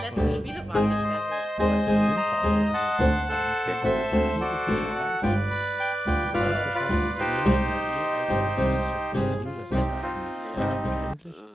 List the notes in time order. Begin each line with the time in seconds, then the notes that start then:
0.16 D2 B2 D3 G3 B3 G4
0.46 F#1 G5
0.73 G#1 D#3 G#3 C4 G#4 C5 D#5 G#5
0.82 G5
0.90 G#5
1.04 C6
1.31 G#5
1.58 D#2 D#3 G#3 C4 G#4 C5 D#5 G#5
1.87 G#1 D#3 G#3 C4 G#4
2.17 D#5 A#5
2.42 D#2 D#3 G#3 C4 G#4
2.74 F#5 A5 C6
2.99 D2 D3 A3 C4 F#4
3.29 A4 C5 F#5
3.83 A1 D3 A3 C4 F#4 A4 C5 E5
4.11 D2 D3 A3 C4 F#4
4.41 F#4 A4 D5
4.68 A1 D3 A3 C4 F#4
4.96 F#5
5.23 G1 G3 B3 F4 B4 D5 G5
5.51 B5
5.80 G5
6.06 D2 G3 B3 F4 G5
6.33 G1 G3 B3 F4 B4 D5 F5
6.75 F4 B4 D5
6.89 D2 G3 B3 F4
7.19 D#4 G4 C5
7.45 C2 C3 D#3 G3 C4 G4
8.29 G1 C3 D#3 G3 C4 G4
8.57 C2 C3 D#3 G3 C4 G4
9.14 G1 C3 D#3 G3 C4 G4 G#4
9.45 F4
9.71 C2 C3 D#3 G3 C4 D#4 G4
10.02 C4 F4
10.55 G1 C3 D#3 G3 C4 D#4 G4
10.84 C2 C3 D#3 G3 C4 G4